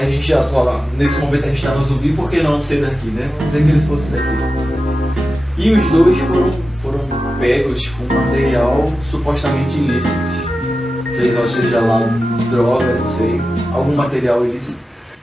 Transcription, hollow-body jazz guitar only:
X:1
M:4/4
L:1/8
Q:"Swing" 1/4=102
K:Fm
V:1 name="Hollow-body jazz guitar"
z4 z [F,A,D] z2 | z3 [G,B,=E]3 z2 | z [F,A,C] z3 [F,A,D] z2 | z3 [G,B,=E] z4 |
[F,CEA]2 [F,CEA] z4 z | z3 [F,A,D]3 z2 |]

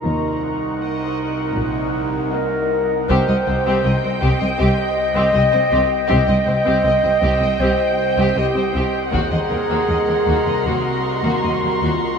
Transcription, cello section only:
X:1
M:4/4
L:1/16
Q:1/4=79
K:Cphr
V:1 name="Cello section" clef=bass
E,,3 z4 z B,,3 z4 z | C,, C,, C,, C,, C,, C,, C,, C,, C,, z2 C,, C,, C,, C,, z | C,, C,, C,, C,, C,, C,, C,, C,, C,, z2 C,, C,, C,, C,, z | E,, E,, E,, E,, E,, E,, E,, E,, E,, z2 E,, E,, E,, E,, z |]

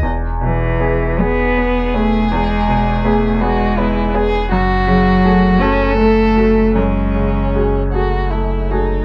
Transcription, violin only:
X:1
M:6/8
L:1/8
Q:3/8=53
K:F#dor
V:1 name="Violin"
z3 G3- | G3 F E G | F3 A3 | C3 F E D |]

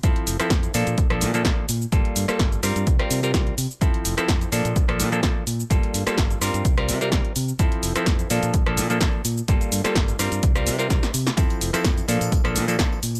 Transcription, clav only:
X:1
M:4/4
L:1/16
Q:"Swing 16ths" 1/4=127
K:F
V:1 name="Clav"
[F,CEA]3 [F,CEA]3 [F,B,DA]3 [F,B,DA]2 [F,B,DA] [B,DA]2 z2 | [G,B,FA]3 [G,B,FA]3 [G,CFB]3 [G,CFB]2 [G,CFB] B2 z2 | [F,CEA]3 [F,CEA]3 [F,B,DA]3 [F,B,DA]2 [F,B,DA] [F,B,D]2 z2 | [G,B,FA]3 [G,B,FA]3 [G,CFB]3 [G,CFB]2 [G,CFB] C2 z2 |
[F,CEA]3 [F,CEA]3 [F,B,DA]3 [F,B,DA]2 [F,B,DA] [F,B,]2 z2 | [G,B,FA]3 [G,B,FA]3 [G,CFB]3 [G,CFB]2 [G,CFB] [G,CFB]2 z2 | [F,CEA]3 [F,CEA]3 [F,B,DA]3 [F,B,DA]2 [F,B,DA] [F,B,DA]2 z2 |]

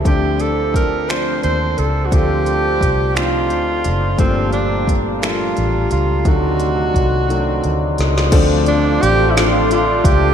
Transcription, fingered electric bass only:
X:1
M:6/8
L:1/8
Q:3/8=58
K:Dphr
V:1 name="Fingered electric bass" clef=bass
D,,4 E,, ^C,, | D,,2 C,,2 D,, ^F,,, | G,,,4 A,,, ^C,, | D,,2 C,,2 D,, ^C,, |
D,,2 A,,,3 ^C,, |]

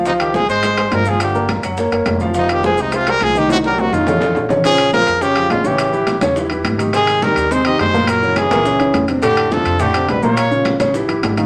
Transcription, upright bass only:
X:1
M:4/4
L:1/8
Q:1/4=210
K:Fm
V:1 name="Upright bass" clef=bass
D,,3 A,,,3 G,,,2- | G,,,3 _G,,,2 G,,, F,,,2- | F,,,3 C,,3 C,,2- | C,,3 F,,3 B,,,2- |
B,,,3 F,,3 =A,,,2- | =A,,,3 =E,,3 _A,,,2- | A,,,3 E,,3 _G,,2- | _G,,3 D,,3 F,,2- |
F,,3 F,,3 B,,,2- | B,,,3 =A,,,2 A,,, _A,,,2 |]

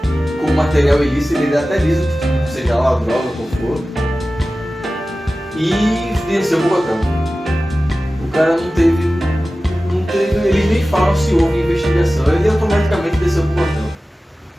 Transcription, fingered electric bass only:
X:1
M:4/4
L:1/16
Q:"Swing 16ths" 1/4=69
K:Eblyd
V:1 name="Fingered electric bass" clef=bass
E,, z E,, D,, C,,2 z2 E,,2 D,, z E,,2 z2 | B,,, z C,, B,,, A,,,2 z4 B,,,2 z4 | E,, z E,, D,, C,,2 z2 F,,2 E,, z F,,2 z2 | E,,2 D,,2 C,,2 D,,2 E,,2 E,, z D,,4 |]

